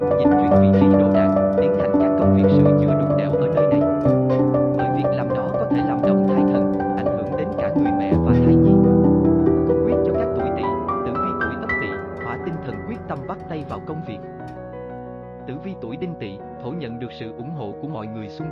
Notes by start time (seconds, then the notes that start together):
Already playing: D3 D4 B4 D5 F#5
0.11 D5
0.25 D4
0.31 F#5
0.51 G2 D5
0.74 B4
0.81 D4
0.94 D5
1.14 E5
1.36 D5
1.58 B4
1.80 D5
1.94 D4
2.00 E5
2.22 G2 D5
2.44 B4
2.52 D3
2.65 D5
2.88 E5
3.10 D5
3.33 B4
3.57 D5
3.72 D4
3.81 E5
4.05 C3 D5
4.30 C5
4.39 D4
4.54 D5
4.79 G5
5.04 D5
5.30 C5
5.54 D5
5.71 D4
5.78 G5
6.03 G3 D5
6.29 C5
6.37 D4
6.55 D5
6.80 G5
7.06 D5
7.32 C5
7.58 D5
7.76 D4
7.85 G5
8.11 E2
8.29 B2
8.46 E3
8.65 G3
8.84 B3
9.04 D4
9.24 E4
9.46 G4
9.69 B4
9.92 D5
10.14 E5
10.39 G5
10.63 B5
10.88 D6
11.15 E6
11.41 G6
11.69 B6